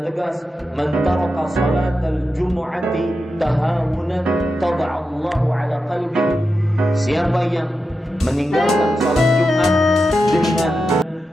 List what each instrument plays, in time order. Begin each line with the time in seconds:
0.59 upright bass E2
0.93 grand piano G#3 C#4 F#4 B4 D#5
1.07 upright bass F2
1.55 upright bass B1, grand piano G#3 C#4 F#4 B4 C#5
2.50 upright bass E2
2.82 grand piano D#3 A3 G#4 C#5 E5
3.45 upright bass B1
3.93 upright bass F2
4.25 grand piano G#3 C#4 F#4 B4 D#5
4.40 upright bass E2
5.35 upright bass B2
6.15 grand piano G#3 C#4 F#4 B4 D#5
6.30 upright bass G#2
6.78 grand piano G#3 C#4 F#4 B4 D#5
7.09 upright bass F#2
7.25 upright bass B2
7.89 upright bass G#2
8.06 upright bass F#2
8.20 upright bass E2, open hi-hat
8.51 tenor saxophone G#3, soprano saxophone G#4
8.68 grand piano E3 A3 D4 G4 C5, closed hi-hat
9.00 grand piano D#3 G#3 C#4 F#4 B4, open hi-hat
9.15 upright bass B2, tenor saxophone E4, soprano saxophone E5, open hi-hat
9.48 tenor saxophone D#4, soprano saxophone D#5
9.63 upright bass F#2, cross-stick, closed hi-hat
9.96 open hi-hat
10.09 upright bass E2, tenor saxophone G#3, soprano saxophone G#4, open hi-hat
10.27 snare
10.42 snare
10.58 tenor saxophone F#3, soprano saxophone F#4, closed hi-hat
10.89 grand piano C#3 F#3 B3 E4 A4, open hi-hat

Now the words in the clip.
tegas, "Man salat al-jumu'ati tahawunan taba'allahu ala qalbih." Siapa yang meninggalkan salat Jumat dengan